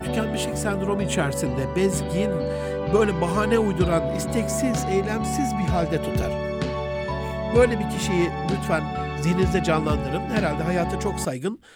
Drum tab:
HH |--------|x-x-x-x-|x-x-x-x-|
SD |--------|--o---o-|--o---o-|
BD |--------|o---oo--|o---oo--|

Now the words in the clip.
tükenmişlik sendromu içerisinde bezgin, böyle bahane uyduran, isteksiz, eylemsiz bir halde tutar. Böyle bir kişiyi lütfen zihninizde canlandırın. Herhalde hayata çok saygın